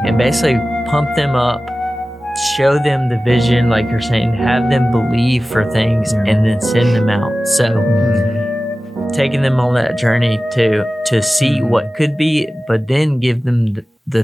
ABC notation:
X:1
M:4/4
L:1/8
Q:1/4=53
K:Ebm
V:1 name="Flute"
f3 g a g f2 | g f e2 c d =d d | e6 z2 |]
V:2 name="Grand piano" clef=bass
[=D,,F,B,B]6 [D,,F,B,B]2 | [E,,G,B,B]2 [E,,G,B,B]2 [A,,F,CA]2 [A,,F,B,B]2 | [G,,G,B,B]8 |]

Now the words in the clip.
and basically pump them up, show them the vision, like you're saying, have them believe for things, Yeah. and then send them out. So Mhm. Mhm. taking them on that journey to to see Mhm. what could be, but then give them the, the